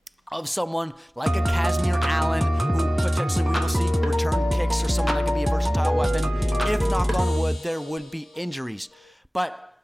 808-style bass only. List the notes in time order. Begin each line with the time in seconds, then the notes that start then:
1.26 D#2
1.45 D#2
1.84 D#2
2.41 D#2
2.60 D#3
2.69 D#2
2.98 D#2
3.17 D#3
3.27 D#2
3.36 D#2
3.74 D#2
3.94 D#2
4.32 A#1
4.51 A#1
4.89 A#1
5.46 A#1
5.66 D2
5.75 D#2
6.04 G#1
6.42 G#1
6.80 G#1
6.99 G#1
7.18 D#2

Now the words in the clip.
of someone like a Kazmeir Allen, who potentially we will see return kicks or someone that could be a versatile weapon. If, knock on wood, there would be injuries. But